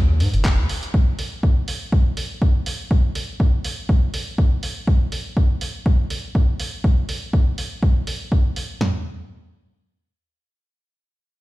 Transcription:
Already playing: analog synth bass D#2
0.20 analog synth bass G#2, open hi-hat
0.34 analog synth bass F#1, closed hi-hat
0.45 kick, clap, closed hi-hat
0.58 analog synth bass D#2
0.69 open hi-hat
0.83 closed hi-hat
0.94 kick
1.19 open hi-hat
1.43 kick
1.68 open hi-hat
1.92 kick
2.17 open hi-hat
2.42 kick
2.66 open hi-hat
2.91 kick
3.15 open hi-hat
3.40 kick
3.65 open hi-hat
3.89 kick
4.14 open hi-hat
4.38 kick
4.63 open hi-hat
4.87 kick
5.12 open hi-hat
5.37 kick
5.61 open hi-hat
5.86 kick
6.10 open hi-hat
6.35 kick
6.60 open hi-hat
6.84 kick
7.09 open hi-hat
7.33 kick
7.58 open hi-hat
7.83 kick
8.07 open hi-hat
8.32 kick
8.56 open hi-hat
8.81 snare, floor tom

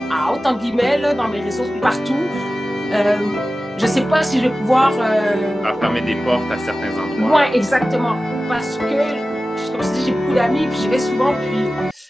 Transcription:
Already playing: upright piano E2 E3 C5 E5, harmonium E2 E3 G3 C4, felt piano E3 C4 E4 G4, cello G4
0.32 felt piano E4
0.81 upright piano G3 E4 C5, cello G4
1.32 cello F#4
1.82 upright piano G1 G2 G3 D4 B4 D5, harmonium G2 B2 D3, felt piano B3, cello G4
2.33 felt piano B3
2.82 felt piano D4
3.32 felt piano G4, upright piano E5
3.37 upright piano C5
3.81 harmonium D2 E4 F#4, upright piano D2 D3 F#3 E4 D5 F#5, felt piano F#3, cello A4
3.86 upright piano D5
4.33 felt piano E4
4.81 upright piano F#3 E4 A4 D5
5.32 felt piano F#4
5.81 upright piano E2 E3 G3 E4 B4 D5, harmonium E2 E3 D4 G4, felt piano B3, cello G4
6.31 felt piano B3
6.82 felt piano D4
7.31 felt piano G4, upright piano C5 E5
7.80 upright piano A1 A2 A3 E4 C5 F#5, harmonium A2 C4 A4, felt piano E3, cello A4
8.30 felt piano C4
8.80 upright piano A3 E4 C5 E5
9.30 felt piano E4
9.79 upright piano D2 D3 F#3 E4 D5, harmonium D2 D3 E4 F#4, felt piano F#3, cello F#4
9.83 upright piano A4
10.30 felt piano F#3, upright piano B4 D5
10.79 felt piano A3
11.29 felt piano E4, upright piano C5 E5
11.78 felt piano F#3, upright piano D5 F#5

